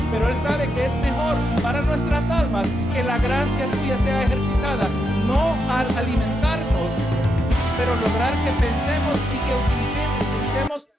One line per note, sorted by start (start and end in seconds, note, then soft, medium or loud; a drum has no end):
0.00 0.14 D#1 medium
0.00 0.23 D#2 medium
0.00 1.01 D#2 medium
0.00 1.02 A#2 medium
0.00 1.03 D#3 medium
0.00 1.04 D#3 medium
0.00 0.21 F#3 medium
0.00 0.50 A#3 medium
0.00 0.46 D#4 medium
0.00 0.47 D#5 medium
0.22 0.41 D#1 medium
0.22 0.76 F#3 medium
0.22 kick medium
0.49 0.68 A#1 loud
0.49 1.58 A#3 medium
0.49 0.75 D#4 medium
0.49 0.78 D#5 loud
0.49 snare loud
0.49 open hi-hat medium
0.76 0.95 D#1 medium
0.76 1.04 F#3 medium
0.76 1.54 A#3 medium
0.76 1.53 A#4 medium
1.02 1.22 A#1 medium
1.02 3.17 A#2 medium
1.02 2.39 A#2 medium
1.02 3.18 F3 medium
1.02 3.19 A#3 medium
1.02 kick loud
1.02 open hi-hat medium
1.31 1.49 A#1 medium
1.31 2.37 D4 medium
1.56 1.75 F1 medium
1.56 2.10 A#3 medium
1.56 snare loud
1.56 open hi-hat medium
1.84 2.03 A#1 medium
1.84 2.64 F4 medium
1.84 kick medium
2.10 2.29 A#1 loud
2.10 3.19 A#3 medium
2.10 kick loud
2.10 open hi-hat medium
2.38 2.56 A#1 medium
2.38 2.91 D4 medium
2.38 kick medium
2.64 3.01 F1 medium
2.64 3.19 F4 medium
2.64 snare loud
2.64 open hi-hat medium
2.91 3.04 D4 medium
2.91 3.19 D4 medium
2.91 3.05 D5 medium
3.06 3.18 D4 medium
3.06 3.15 D5 loud
3.15 3.56 G1 loud
3.15 5.33 G2 medium
3.15 3.69 F4 medium
3.15 3.73 F5 loud
3.15 kick medium
3.15 open hi-hat medium
3.20 4.55 G2 medium
3.20 5.34 D3 loud
3.20 5.35 G3 loud
3.46 4.53 A#3 medium
3.69 3.91 G1 medium
3.69 4.27 G3 medium
3.69 4.22 G5 loud
3.69 snare loud
3.69 open hi-hat medium
3.73 4.24 G4 medium
3.99 4.18 G1 medium
3.99 4.80 D4 medium
3.99 kick medium
4.23 5.02 G5 loud
4.27 4.46 G1 medium
4.27 5.36 G3 medium
4.27 5.05 G4 medium
4.27 kick loud
4.27 open hi-hat medium
4.54 4.73 G1 medium
4.54 5.07 A#3 medium
4.54 kick loud
4.81 5.00 D2 medium
4.81 5.35 D4 medium
4.81 snare loud
4.81 open hi-hat medium
5.06 5.27 G1 loud
5.06 5.35 A#3 medium
5.06 5.35 G5 loud
5.11 5.35 G4 medium
5.32 5.54 A1 loud
5.32 7.49 A2 loud
5.32 6.71 A2 medium
5.32 7.50 E3 medium
5.32 7.19 C5 medium
5.32 kick loud
5.32 open hi-hat medium
5.37 7.50 A3 medium
5.37 7.22 C4 medium
5.62 5.80 A1 medium
5.62 6.70 C4 medium
5.89 6.08 E2 medium
5.89 6.43 A3 medium
5.89 snare loud
5.89 open hi-hat medium
6.16 6.35 A1 medium
6.16 6.97 E4 medium
6.16 kick medium
6.43 6.61 A1 loud
6.43 7.52 A3 medium
6.43 kick loud
6.43 open hi-hat medium
6.70 6.89 A1 medium
6.70 7.23 C4 medium
6.70 kick loud
6.98 7.35 A1 medium
6.98 7.52 E4 medium
6.98 snare medium
7.12 high tom medium
7.24 7.51 C4 medium
7.24 mid tom medium
7.38 floor tom medium
7.51 7.68 E1 loud
7.51 8.05 E2 medium
7.51 8.06 B2 loud
7.51 7.79 E3 loud
7.51 7.80 G3 loud
7.51 7.79 B3 loud
7.51 8.01 E4 medium
7.51 7.77 E4 loud
7.51 8.07 E5 loud
7.51 kick loud
7.51 crash loud
7.78 7.95 E1 medium
7.78 8.05 E3 medium
7.78 8.06 G3 medium
7.78 8.07 B3 medium
7.78 8.07 E4 medium
7.78 open hi-hat medium
8.05 8.24 E1 medium
8.05 8.60 E2 medium
8.05 8.60 B2 medium
8.05 8.35 E3 medium
8.05 8.36 G3 medium
8.05 8.34 B3 medium
8.05 8.55 D4 medium
8.05 8.33 E4 medium
8.05 8.57 D5 loud
8.05 snare loud
8.05 open hi-hat medium
8.33 8.50 E1 medium
8.33 8.59 E3 medium
8.33 8.59 G3 medium
8.33 8.61 B3 medium
8.33 8.60 E4 medium
8.33 open hi-hat medium
8.59 8.76 D2 loud
8.59 9.40 E2 medium
8.59 9.40 B2 medium
8.59 9.11 E3 medium
8.59 9.12 G3 medium
8.59 9.14 B3 loud
8.59 9.11 C#4 medium
8.59 9.14 E4 medium
8.59 kick loud
8.59 open hi-hat medium
8.63 9.11 C#5 loud
8.86 9.03 E1 medium
8.86 9.12 E2 medium
8.86 9.12 B2 medium
8.86 9.15 G3 medium
8.86 9.16 B3 medium
8.86 9.16 E4 medium
8.86 open hi-hat medium
8.90 9.13 E3 medium
9.12 9.31 G1 medium
9.12 9.66 E2 loud
9.12 9.66 B2 medium
9.12 9.42 E3 medium
9.12 9.41 G3 medium
9.12 9.63 B3 medium
9.12 9.41 B3 medium
9.12 9.39 E4 medium
9.12 9.69 B4 loud
9.12 snare loud
9.12 open hi-hat loud
9.40 9.67 B1 medium
9.40 9.67 E3 medium
9.40 9.66 G3 medium
9.40 9.68 B3 medium
9.40 9.65 E4 medium
9.40 open hi-hat medium
9.66 9.84 G1 loud
9.66 10.20 G2 loud
9.66 10.21 D3 medium
9.66 9.95 G3 loud
9.66 10.44 B3 medium
9.66 9.95 B3 loud
9.66 9.93 D4 loud
9.66 9.92 G4 loud
9.66 kick loud
9.66 open hi-hat medium
9.70 10.46 B4 medium
9.93 10.11 G1 medium
9.93 10.17 G3 medium
9.93 10.19 B3 medium
9.93 10.20 D4 medium
9.93 10.20 G4 medium
9.93 open hi-hat medium
10.18 10.38 G1 medium
10.18 10.68 G2 medium
10.18 10.68 D3 medium
10.18 10.49 G3 medium
10.18 10.49 B3 medium
10.18 10.47 D4 medium
10.18 10.46 G4 medium
10.18 snare loud
10.18 open hi-hat loud
10.23 10.49 G3 medium
10.47 10.64 G1 medium
10.47 10.68 G3 medium
10.47 10.68 B3 medium
10.47 10.68 D4 medium
10.47 10.68 D#4 medium
10.47 10.68 G4 medium
10.47 10.68 D#5 medium
10.47 open hi-hat medium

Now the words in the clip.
pero Él sabe que es mejor para nuestras almas que la gracia suya sea ejercitada, no al alimentarnos, pero lograr que pensemos y que utilicemos, utilicemos